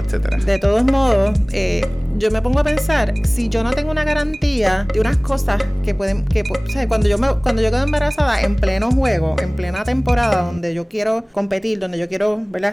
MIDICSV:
0, 0, Header, 1, 3, 480
1, 0, Start_track
1, 0, Key_signature, 4, "minor"
1, 0, Tempo, 472441
1, 1372, Time_signature, 4, 2, 24, 8
1, 10754, End_track
2, 0, Start_track
2, 0, Title_t, "Detuned saw bass"
2, 0, Program_c, 0, 39
2, 0, Note_on_c, 0, 32, 84
2, 543, Note_off_c, 0, 32, 0
2, 653, Note_on_c, 0, 32, 88
2, 1036, Note_on_c, 0, 30, 100
2, 1052, Note_off_c, 0, 32, 0
2, 1123, Note_off_c, 0, 30, 0
2, 1130, Note_on_c, 0, 35, 97
2, 1356, Note_off_c, 0, 35, 0
2, 1373, Note_on_c, 0, 28, 93
2, 2221, Note_off_c, 0, 28, 0
2, 2332, Note_on_c, 0, 28, 96
2, 2814, Note_on_c, 0, 32, 85
2, 2829, Note_off_c, 0, 28, 0
2, 3661, Note_off_c, 0, 32, 0
2, 3681, Note_on_c, 0, 28, 81
2, 4381, Note_off_c, 0, 28, 0
2, 4492, Note_on_c, 0, 28, 85
2, 4973, Note_on_c, 0, 32, 95
2, 4988, Note_off_c, 0, 28, 0
2, 5197, Note_off_c, 0, 32, 0
2, 5210, Note_on_c, 0, 30, 92
2, 6060, Note_off_c, 0, 30, 0
2, 6172, Note_on_c, 0, 30, 96
2, 6650, Note_on_c, 0, 33, 87
2, 6665, Note_off_c, 0, 30, 0
2, 7499, Note_off_c, 0, 33, 0
2, 7518, Note_on_c, 0, 30, 83
2, 8220, Note_off_c, 0, 30, 0
2, 8331, Note_on_c, 0, 33, 81
2, 8940, Note_off_c, 0, 33, 0
2, 9052, Note_on_c, 0, 37, 94
2, 9900, Note_off_c, 0, 37, 0
2, 10008, Note_on_c, 0, 37, 95
2, 10489, Note_on_c, 0, 40, 93
2, 10504, Note_off_c, 0, 37, 0
2, 10754, Note_off_c, 0, 40, 0
2, 10754, End_track
3, 0, Start_track
3, 0, Title_t, "Drums"
3, 322, Note_on_c, 9, 75, 55
3, 417, Note_on_c, 9, 82, 55
3, 423, Note_off_c, 9, 75, 0
3, 519, Note_off_c, 9, 82, 0
3, 563, Note_on_c, 9, 75, 45
3, 653, Note_on_c, 9, 36, 99
3, 665, Note_off_c, 9, 75, 0
3, 755, Note_off_c, 9, 36, 0
3, 801, Note_on_c, 9, 82, 54
3, 896, Note_off_c, 9, 82, 0
3, 896, Note_on_c, 9, 37, 98
3, 896, Note_on_c, 9, 82, 52
3, 998, Note_off_c, 9, 37, 0
3, 998, Note_off_c, 9, 82, 0
3, 1133, Note_on_c, 9, 37, 65
3, 1235, Note_off_c, 9, 37, 0
3, 1284, Note_on_c, 9, 75, 32
3, 1284, Note_on_c, 9, 82, 31
3, 1373, Note_on_c, 9, 36, 117
3, 1376, Note_off_c, 9, 82, 0
3, 1376, Note_on_c, 9, 82, 51
3, 1385, Note_off_c, 9, 75, 0
3, 1474, Note_off_c, 9, 36, 0
3, 1477, Note_off_c, 9, 82, 0
3, 1521, Note_on_c, 9, 82, 51
3, 1623, Note_off_c, 9, 82, 0
3, 1856, Note_on_c, 9, 37, 105
3, 1856, Note_on_c, 9, 82, 50
3, 1958, Note_off_c, 9, 37, 0
3, 1958, Note_off_c, 9, 82, 0
3, 2336, Note_on_c, 9, 82, 52
3, 2438, Note_off_c, 9, 82, 0
3, 2574, Note_on_c, 9, 36, 96
3, 2675, Note_off_c, 9, 36, 0
3, 2725, Note_on_c, 9, 75, 64
3, 2725, Note_on_c, 9, 82, 54
3, 2817, Note_off_c, 9, 82, 0
3, 2817, Note_on_c, 9, 37, 102
3, 2817, Note_on_c, 9, 82, 50
3, 2826, Note_off_c, 9, 75, 0
3, 2919, Note_off_c, 9, 37, 0
3, 2919, Note_off_c, 9, 82, 0
3, 2966, Note_on_c, 9, 75, 58
3, 3067, Note_off_c, 9, 75, 0
3, 3209, Note_on_c, 9, 75, 34
3, 3209, Note_on_c, 9, 82, 29
3, 3295, Note_on_c, 9, 36, 111
3, 3298, Note_off_c, 9, 82, 0
3, 3298, Note_on_c, 9, 82, 51
3, 3311, Note_off_c, 9, 75, 0
3, 3397, Note_off_c, 9, 36, 0
3, 3399, Note_off_c, 9, 82, 0
3, 3449, Note_on_c, 9, 82, 49
3, 3551, Note_off_c, 9, 82, 0
3, 3781, Note_on_c, 9, 37, 102
3, 3781, Note_on_c, 9, 82, 53
3, 3882, Note_off_c, 9, 37, 0
3, 3882, Note_off_c, 9, 82, 0
3, 4166, Note_on_c, 9, 75, 61
3, 4259, Note_on_c, 9, 82, 53
3, 4268, Note_off_c, 9, 75, 0
3, 4360, Note_off_c, 9, 82, 0
3, 4407, Note_on_c, 9, 75, 48
3, 4493, Note_on_c, 9, 36, 93
3, 4508, Note_off_c, 9, 75, 0
3, 4594, Note_off_c, 9, 36, 0
3, 4644, Note_on_c, 9, 82, 52
3, 4738, Note_off_c, 9, 82, 0
3, 4738, Note_on_c, 9, 37, 94
3, 4738, Note_on_c, 9, 82, 49
3, 4840, Note_off_c, 9, 37, 0
3, 4840, Note_off_c, 9, 82, 0
3, 4974, Note_on_c, 9, 37, 61
3, 5076, Note_off_c, 9, 37, 0
3, 5120, Note_on_c, 9, 75, 36
3, 5120, Note_on_c, 9, 82, 28
3, 5210, Note_on_c, 9, 36, 110
3, 5213, Note_off_c, 9, 82, 0
3, 5213, Note_on_c, 9, 82, 53
3, 5221, Note_off_c, 9, 75, 0
3, 5311, Note_off_c, 9, 36, 0
3, 5314, Note_off_c, 9, 82, 0
3, 5357, Note_on_c, 9, 82, 54
3, 5459, Note_off_c, 9, 82, 0
3, 5691, Note_on_c, 9, 37, 98
3, 5691, Note_on_c, 9, 82, 54
3, 5792, Note_off_c, 9, 37, 0
3, 5792, Note_off_c, 9, 82, 0
3, 6169, Note_on_c, 9, 82, 54
3, 6270, Note_off_c, 9, 82, 0
3, 6408, Note_on_c, 9, 36, 96
3, 6510, Note_off_c, 9, 36, 0
3, 6556, Note_on_c, 9, 75, 71
3, 6556, Note_on_c, 9, 82, 55
3, 6650, Note_off_c, 9, 82, 0
3, 6650, Note_on_c, 9, 37, 91
3, 6650, Note_on_c, 9, 82, 52
3, 6658, Note_off_c, 9, 75, 0
3, 6751, Note_off_c, 9, 37, 0
3, 6751, Note_off_c, 9, 82, 0
3, 6798, Note_on_c, 9, 75, 66
3, 6900, Note_off_c, 9, 75, 0
3, 7038, Note_on_c, 9, 75, 35
3, 7038, Note_on_c, 9, 82, 30
3, 7129, Note_on_c, 9, 36, 111
3, 7130, Note_off_c, 9, 82, 0
3, 7130, Note_on_c, 9, 82, 56
3, 7139, Note_off_c, 9, 75, 0
3, 7230, Note_off_c, 9, 36, 0
3, 7232, Note_off_c, 9, 82, 0
3, 7278, Note_on_c, 9, 82, 55
3, 7379, Note_off_c, 9, 82, 0
3, 7610, Note_on_c, 9, 37, 100
3, 7610, Note_on_c, 9, 82, 56
3, 7712, Note_off_c, 9, 37, 0
3, 7712, Note_off_c, 9, 82, 0
3, 8000, Note_on_c, 9, 75, 62
3, 8000, Note_on_c, 9, 82, 32
3, 8092, Note_off_c, 9, 82, 0
3, 8092, Note_on_c, 9, 82, 56
3, 8102, Note_off_c, 9, 75, 0
3, 8193, Note_off_c, 9, 82, 0
3, 8236, Note_on_c, 9, 75, 52
3, 8330, Note_on_c, 9, 36, 98
3, 8338, Note_off_c, 9, 75, 0
3, 8432, Note_off_c, 9, 36, 0
3, 8479, Note_on_c, 9, 82, 60
3, 8571, Note_off_c, 9, 82, 0
3, 8571, Note_on_c, 9, 37, 99
3, 8571, Note_on_c, 9, 82, 54
3, 8672, Note_off_c, 9, 37, 0
3, 8672, Note_off_c, 9, 82, 0
3, 8718, Note_on_c, 9, 36, 57
3, 8808, Note_on_c, 9, 37, 60
3, 8819, Note_off_c, 9, 36, 0
3, 8910, Note_off_c, 9, 37, 0
3, 8959, Note_on_c, 9, 75, 36
3, 8959, Note_on_c, 9, 82, 31
3, 9051, Note_off_c, 9, 82, 0
3, 9051, Note_on_c, 9, 36, 118
3, 9051, Note_on_c, 9, 82, 58
3, 9060, Note_off_c, 9, 75, 0
3, 9152, Note_off_c, 9, 36, 0
3, 9153, Note_off_c, 9, 82, 0
3, 9198, Note_on_c, 9, 75, 54
3, 9198, Note_on_c, 9, 82, 57
3, 9299, Note_off_c, 9, 75, 0
3, 9299, Note_off_c, 9, 82, 0
3, 9530, Note_on_c, 9, 37, 105
3, 9530, Note_on_c, 9, 82, 58
3, 9631, Note_off_c, 9, 37, 0
3, 9631, Note_off_c, 9, 82, 0
3, 9918, Note_on_c, 9, 75, 65
3, 10009, Note_on_c, 9, 82, 58
3, 10020, Note_off_c, 9, 75, 0
3, 10110, Note_off_c, 9, 82, 0
3, 10248, Note_on_c, 9, 75, 70
3, 10250, Note_on_c, 9, 36, 105
3, 10350, Note_off_c, 9, 75, 0
3, 10352, Note_off_c, 9, 36, 0
3, 10396, Note_on_c, 9, 75, 73
3, 10396, Note_on_c, 9, 82, 58
3, 10487, Note_off_c, 9, 82, 0
3, 10487, Note_on_c, 9, 37, 105
3, 10487, Note_on_c, 9, 82, 56
3, 10497, Note_off_c, 9, 75, 0
3, 10589, Note_off_c, 9, 37, 0
3, 10589, Note_off_c, 9, 82, 0
3, 10754, End_track
0, 0, End_of_file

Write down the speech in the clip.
etcétera. De todos modos, eh, yo me pongo a pensar, si yo no tengo una garantía de unas cosas que pueden, que, o sea, cuando yo me, cuando yo quedo embarazada en pleno juego, en plena temporada donde yo quiero competir, donde yo quiero, ¿verdad?